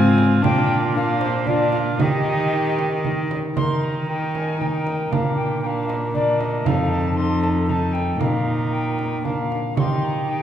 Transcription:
Already playing: G#2 C4 F4 C5 G#5
0.18 frame drum
0.42 A#2 D4 F4 G5, frame drum
0.95 D4 F4 A#4 F5
1.20 C5, frame drum
1.47 D4 F4 A#4 D5, frame drum
1.71 F5, frame drum
1.99 D#3 D#4 G4 D#5, frame drum
2.52 D#4 G4 A#4
2.79 frame drum
3.05 D#4 G4 A#4, frame drum
3.31 frame drum
3.53 D#3 A#3 D#4 A#4 C6, frame drum
3.58 A#4
3.84 A#5
4.09 D#4 A#4 G5
4.35 G#5, frame drum
4.57 A#3 D#4 A#4 G5
4.61 frame drum
4.66 G#5
4.74 G5
4.87 frame drum
5.09 A#2 A#3 D4 A#4 F5, frame drum
5.13 A#4
5.36 G5
5.62 D4 A#4 G5
5.67 F5
5.88 D#5, frame drum
6.14 D4 A#4 D5, frame drum
6.40 D#5, frame drum
6.64 F2 C4 D#4 A4 F5, frame drum
6.91 A5
7.16 D#4 A4 C6
7.42 A5, frame drum
7.68 D#4 A4 A5 A#5, frame drum
7.93 G5, frame drum
8.17 A#2 A#3 D#4 A#4 F5, frame drum
8.72 G5
8.99 frame drum
9.22 A#3 D4 A#4 F5, frame drum
9.52 frame drum
9.74 D#3 A#3 D#4 G4 C#6, frame drum
9.80 C6
10.04 A#5
10.28 D#4 G4 G5

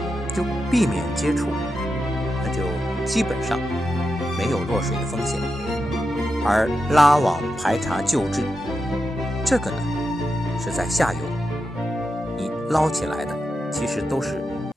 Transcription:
Already playing: C#2 C#3 C#4 G#4 F5
0.01 F3 C#4 F4 G#4 F5 G5
0.14 G#4
0.26 G#3 F4 C#5 G#5 C#6
0.39 F5
0.50 F3 C#4 G#4 F5
0.63 C#5 C6
0.75 D2 D3 D4 F4 A#4 A#5
0.88 D4
0.99 F3 D4 F4 D5
1.12 A#4 D6
1.24 D3 D4 F4 A#4 A#5 C6
1.38 F5
1.49 F3 D4 F4 D5 A#5
1.62 A#4
1.73 C2 C3 G3 E4 C5 C6
1.86 C4
1.97 C4 E4 G4 G5
2.01 E5
2.11 G4
2.22 G3 E4 G4 C5 C6
2.36 E5
2.47 C4 G4 E5
2.61 C5
2.71 C3 G3 E4 C5
2.86 C4
2.96 C4 E4 G4 E5
3.11 G4
3.21 G3 E4 G4 C5 C6
3.34 E5
3.46 C4 G4 E5
3.60 C5
3.69 F2 C4 F4 C5 A5
3.84 C3
3.95 C4 F4 C5
4.08 C5
4.18 F2 C4 F4 C5 C6 D6
4.32 F5
4.44 C4 F4 C5
4.56 C5 C6
4.68 C#2 C#3 C#4 F4 G#4 F5 C#6
4.80 C#4
4.92 C#4 F4 G#4 F5 D#6
5.05 G#4
5.17 C#2 C#4 F4 G#4 F5 C#6 F6
5.30 F5
5.42 C#4 F4 G#4 F5
5.55 C#5
5.65 D2 D3 A#3 F4 A#4 F5 F6
5.79 D4
5.91 A#3 F4 A#4 F5 D6
6.04 A#4
6.15 D2 A#3 F4 A#4 F5 A#5 C6
6.29 F5
6.40 A#3 F4 A#4 F5 A#5
6.55 F4
6.64 F#1 F#2 A#3 F#4 A#4 C#5 A#5
6.81 C#3
6.90 A#3 F#4 A#4 C#5
7.05 A#4
7.16 F#1 A#3 F#4 A#4 C#5 A#5
7.30 F#5
7.41 A#3 F#4 A#4 C#5
7.55 F#4
7.65 G1 G2 B3 D4 E4 G4 B4 E5
7.79 D3
7.89 B3 D4 G4 B4 F5
8.03 B4
8.15 G1 B3 D4 G4 B4 G5 D6
8.29 D5
8.39 B3 D4 G4 B4
8.54 D5 A5
8.65 C2 C3 G3 E4 C5 G5
8.79 G3
8.90 G3 E4 C5
9.06 C5
9.16 C2 G3 E4 G4 C5 E5 C6
9.30 E5
9.36 G5
9.43 G3 E4 C5
9.54 E4 A5
9.68 A#1 A#2 D3 D4 F4 D5 A#5
9.83 F3
9.94 D3 D4 F4 D5
10.09 D5
10.19 A#1 D3 D4 F4 D5 F6
10.35 F5
10.44 D3 D4 E4 F4 D5
10.60 F5
10.71 A#1 A#2 D3 D4 F4 D5
10.87 F3
10.97 D3 D4 F4 D5
11.11 G4 D5
11.23 A#1 D3 D4 F4 D5 F6
11.37 F5
11.50 D3 D4 F4 D5
11.57 A#2
11.61 D4 A4 F5
11.66 F4
11.70 A#3 F4 F5
11.75 A#1 A#2 F3 D4 A#4 C5 D5 F5
12.00 A#1 A#2 D4 A#4
12.25 A#1 A#2 D4 A#4 E5
12.50 A#1 A#2 D4 A#4 D5
12.58 D3
12.62 D4
12.67 F#4
12.71 D2 A3 D4 A4 D5
12.76 D3 F#3 D4 A4 F#5
13.00 D2 D3 D4 A4 E5
13.25 D2 D3 D4 A4 D5
13.50 C5
13.58 D3
13.63 D4
13.67 G4
13.72 D2 D3 G3 A#3 D4 A#4 D5 G5
13.99 D2 D3 D4 A4 A#4
14.23 D2 D3 D4 G4 A#4 D5
14.49 D2 D3 D4 A#4
14.57 C3
14.61 E4
14.65 G4

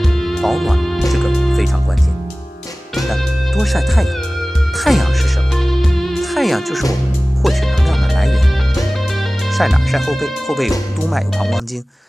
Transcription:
Already playing: F4
0.04 F2 F4 G#4 A4 E5, kick, closed hi-hat
0.36 D#4 F4 G4 G#4, closed hi-hat
0.69 kick, closed hi-hat
0.99 C2, closed hi-hat
1.04 snare
1.34 closed hi-hat
1.66 closed hi-hat
1.98 F3, kick, closed hi-hat
2.30 closed hi-hat
2.63 snare, closed hi-hat
2.94 C2 C5, snare, closed hi-hat
3.27 closed hi-hat
3.59 closed hi-hat
3.91 F2 D#4 F4 G4 G#4, kick, closed hi-hat
4.20 A#4, closed hi-hat
4.55 kick, closed hi-hat
4.86 C2 C5, snare, closed hi-hat
5.20 A#4, closed hi-hat
5.51 F4, closed hi-hat
5.84 F3, kick, closed hi-hat
6.16 closed hi-hat
6.49 closed hi-hat
6.80 C2, snare, closed hi-hat
7.14 closed hi-hat
7.46 D#5, snare, closed hi-hat
7.63 C5
7.77 C2 A#3 D4 D#4 G4 C5, kick, closed hi-hat
7.94 A#4
8.09 D#5, closed hi-hat
8.25 C5
8.42 G4, kick, closed hi-hat
8.61 A#4
8.74 G2 D#5, snare, closed hi-hat
8.96 C5
9.08 G4, closed hi-hat
9.26 A#4
9.39 C5, closed hi-hat
9.70 C3, kick, closed hi-hat
10.03 closed hi-hat
10.36 closed hi-hat
10.68 G2, snare, closed hi-hat
11.01 closed hi-hat
11.33 D#5, closed hi-hat
11.52 C5

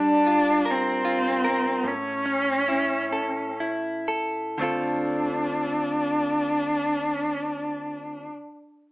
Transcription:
Already playing: G3 D4
0.27 F4
0.66 A#4
0.70 C4
1.05 F4
1.45 A#4
1.84 A2 C#4
2.26 C#4
2.68 E4
3.13 A4
3.60 E4
4.08 A4
4.58 D3 A3 C4
4.62 D4 F4 A4

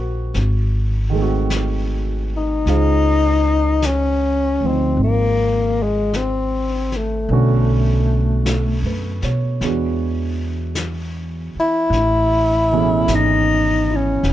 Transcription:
Already playing: A#1 D#3 F#3 A#3 C#4 F4 A#4 C5
0.00 F#4
0.34 G#1, brush sweep, snare
1.10 D#3 G#3
1.15 A3 C4
1.22 F#4
1.50 brush sweep, snare, hi-hat pedal
2.37 D#4
2.66 C#2 C#3 F4 G#4 C5, brush sweep, snare
3.82 C#4, brush sweep, snare, hi-hat pedal
4.61 D2 F3 C4
4.66 C4 D#4
4.97 G#1, brush sweep
5.03 A#3
5.83 G#3
6.13 C4, brush sweep, snare, hi-hat pedal
6.92 snare
6.96 A3
7.29 B1 D3 A3 B3 C#4, brush sweep
7.33 F#4
8.46 A4, brush sweep, snare, hi-hat pedal
8.83 F#2 B4
9.22 B2 C#5, snare
9.61 E2 E3 G#3 B3 D4 F#4, brush sweep, snare
10.75 brush sweep, snare, hi-hat pedal
11.55 muted upright bass stroke
11.59 E4
11.90 A1, brush sweep, snare
12.72 B2 E3 C#4 G#4 A4
13.07 G#1, brush sweep, snare, hi-hat pedal
13.15 D#4
13.90 E4
13.96 C#4
14.23 E1, brush sweep, snare

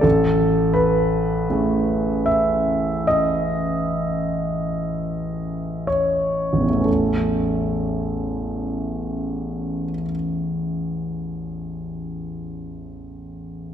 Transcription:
0.01 A1 A4
0.74 B4
1.50 E3 A3 C#4 G#4
2.26 E5
3.07 D#5
5.87 C#5
6.53 A1
6.58 E2
6.64 E3
6.70 A3
6.75 B3
6.81 C#4
6.85 A4

